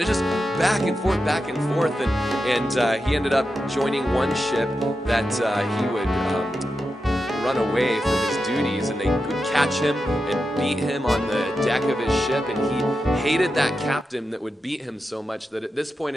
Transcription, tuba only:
\new Staff \with { instrumentName = "Tuba" } { \clef bass \time 2/4 \key fis \minor \tempo 4 = 120 fis,4 cis,4 | gis,4 d4 | gis,4 cis,4 | fis,4 cis,4 |
fis,4 cis,4 | gis,4 gis,4 | fis,4 cis,4 | fis,8 r8 cis,4 |
fis,8 r8 fis,4 | b,,8 r8 fis,4 | b,,8 r8 fis,4 | fis,,8 r8 cis,4 |
fis,,8 r8 cis,4 | b,,8 r8 gis,,4 | }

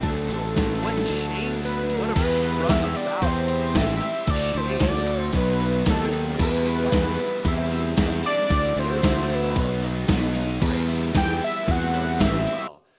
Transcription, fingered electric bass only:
\new Staff \with { instrumentName = "Fingered electric bass" } { \clef bass \time 4/4 \key e \minor \tempo 4 = 113 d,8 a,,4. d,2 | e,4 e,8 r8 e,4 a,,8 r8 | d,8 d,8 d,4 b,,4 dis,4 | e,4 e,8 r8 e,4 e,8 r8 |
d,8 d,8 d,4 b,,4 b,,4 | e,4 e,8 r8 e,4 a,,8 r8 | }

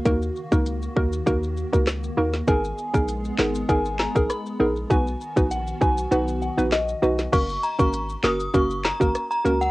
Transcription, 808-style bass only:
\new Staff \with { instrumentName = "808-style bass" } { \clef bass \time 4/4 \key fis \major \tempo 4 = 99 dis,8 r16 cis,8. dis,8 dis,8. cis,8. dis,8 | gis,,8 r16 ais,,8. gis,,8 gis,,8. ais,,16 r8 ais,,8 | b,,8 r16 ais,,8. b,,8 b,,8. ais,,8. b,,8 | fis,,8 r16 gis,,8. fis,,8 fis,,8. gis,,16 r8 cis,8 | }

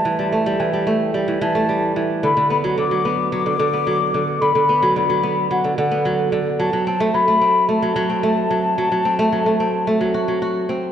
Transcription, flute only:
\new Staff \with { instrumentName = "Flute" } { \time 4/4 \key b \phrygian \tempo 4 = 110 a''8 a''8 g''4 r8 a''4 r8 | b''8 b''8 d'''4 d'''2 | b''4 b''4 fis''8 fis''4 r8 | a''8 a''8 b''4 a''2~ |
a''2. r4 | }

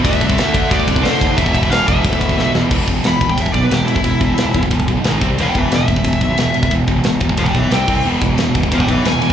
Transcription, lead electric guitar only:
\new Staff \with { instrumentName = "Lead electric guitar" } { \time 4/4 \tempo 4 = 180 e''2 d''4 c''4 | e''8 e''8 f''8 e''2 r8 | r4 \tuplet 3/2 { b''4 g''8 e''8 d''8 b'8 g'8 e'8 e'8~ } | e'4. r2 r8 |
<d'' g''>8 <b' e''>8 e''2. | r2 <d'' g''>8 <b' e''>8 g''4 | r2 <d'' g''>8 <b' e''>8 gis''4 | }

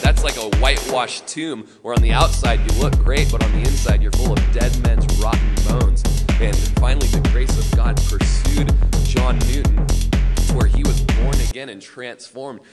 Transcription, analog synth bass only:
\new Staff \with { instrumentName = "Analog synth bass" } { \clef bass \time 4/4 \key c \phrygian \tempo 4 = 125 r8 f,,8 r8 f,,8 r2 | r8 f,,8 r8 f,,8 r16 f,,16 f,,8 r8 f,,8 | r8 f,,8 r8 f,,8 r16 f,,16 f,,8 r8 f,,8 | r8 f,,8 r8 f,,8 r16 f,,16 f,,8 r8 f,,8 |
r8 f,,8 r8 f,,8 r16 f,,16 f,,8 r8 f,,8 | r8 f,,8 r8 f,,8 r16 f,,16 f,,8 r8 f,,8 | }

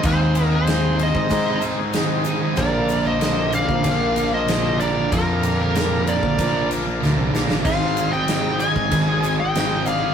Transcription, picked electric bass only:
\new Staff \with { instrumentName = "Picked electric bass" } { \clef bass \time 4/4 \key bes \mixolydian \tempo 4 = 95 ees,4.~ ees,16 aes,16 aes,2 | bes,,4.~ bes,,16 bes,,16 bes,,2 | f,4.~ f,16 bes,,16 bes,,4 d,16 c,16 bes,,16 aes,,16 | aes,,4.~ aes,,16 aes,,16 aes,,2 | }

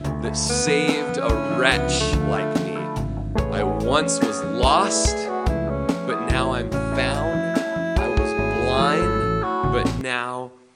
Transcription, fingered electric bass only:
\new Staff \with { instrumentName = "Fingered electric bass" } { \clef bass \time 4/4 \key a \major \tempo 4 = 72 d,8. r4 r16 cis,8 d,16 r8. gis,,8 | a,,8. r4. r16 cis,8 r8 a,,8 | a,,8. r4 r16 gis,,16 fis,,16 r16 gis,,16 a,,16 r16 gis,,16 a,,16 | }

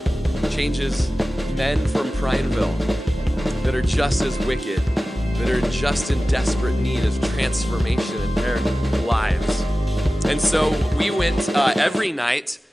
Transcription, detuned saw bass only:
\new Staff \with { instrumentName = "Detuned saw bass" } { \clef bass \time 4/4 \key d \minor \tempo 4 = 159 d,,4. f,,4. d,,4~ | d,,8 r4 f,,4 a,,4 r8 | d,,4. f,,4. d,,4 | r4. a,,4 e,,4 r8 |
a,,4. c,4. a,,4~ | a,,8 r4 f,,4 c,4 r8 | f,,4. aes,,4. f,,4~ | f,,8 r4 aes,,8 r2 | }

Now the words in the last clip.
changes men from Prineville that are just as wicked, that are just in desperate need of transformation in their lives. And so we went uh, every night.